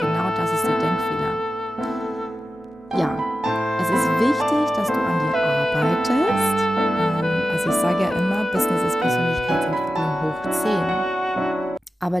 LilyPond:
<<
  \new Staff \with { instrumentName = "Cor anglais" } { \time 3/4 \key a \minor \tempo 4 = 64 a'2 r4 | c''4 d''8 c''8 b'8 a'8~ | a'4 b'8 d''8 b'8 a'8 | b'8 r8 fis'2 | }
  \new Staff \with { instrumentName = "Grand piano" } { \time 3/4 \key a \minor << { r2 r8 g''16 b''16 | a''8 b''8 a''4 e''4 | g''2 r4 | fis''8 gis''16 b''16 a''8. gis''16 fis''4 | } \\ { a,8 <a b c' e'>4 <a b c' e'>4 <a b c' e'>8 | a,8 <a b c' e'>4 <a b c' e'>4 <a b c' e'>8 | g,8 <a b d' e'>4 <a b d' e'>4 <a b d' e'>8 | b,8 <fis cis' d' e'>4 <fis cis' d' e'>4 <fis cis' d' e'>8 | } >> }
>>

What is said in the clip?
genau das ist der Denkfehler. Ja, es ist wichtig, dass du an dir arbeitest. Ähm, also ich sage ja immer, Business ist Persönlichkeitsentwicklung hoch 10. Aber